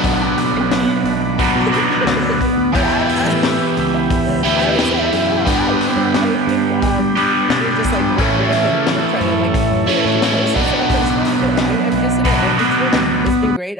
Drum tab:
HH |o-o-o-o-o-o-o-o-|o-o-o-o-o-o-o-o-|o-o-o-o-o-o-o-o-|o-o-o-o-o-o-o-o-|
SD |----o------oo---|----o-------o---|--o-o-------o---|--o-o------oo---|
BD |o-------o-----o-|o-------o-------|o-------o-----o-|o-------o-----o-|

HH |o-o-o-o-o-o-o-o-|
SD |--o-o-------o---|
BD |o-------o-----o-|